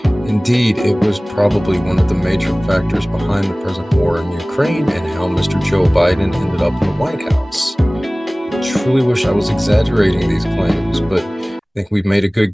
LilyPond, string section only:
\new Staff \with { instrumentName = "String section" } { \time 4/4 \key a \major \tempo 4 = 62 << { b''1~ | b''1~ | b''2.~ b''8 b''8 | } \\ { <fis' cis'' gis''>2.~ <fis' cis'' gis''>8 <g' e'' a''>8~ | <g' e'' a''>1 | <fis' cis'' gis''>2.~ <fis' cis'' gis''>8 <g e'' a''>8 | } >> }